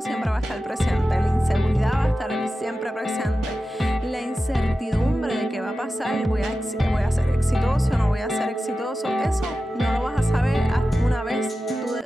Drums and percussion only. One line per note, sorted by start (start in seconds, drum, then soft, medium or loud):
0.25 kick medium
0.43 snare medium
0.80 kick medium
1.93 kick loud
3.25 kick loud
3.43 snare medium
3.80 kick loud
4.37 kick medium
4.93 kick loud
6.25 kick loud
6.43 snare medium
6.80 kick loud
7.93 kick loud
9.25 kick loud
9.42 snare medium
9.80 kick loud
10.37 kick medium
10.92 kick loud
10.92 cabasa medium
11.50 cabasa soft
11.68 cabasa medium
11.87 cabasa soft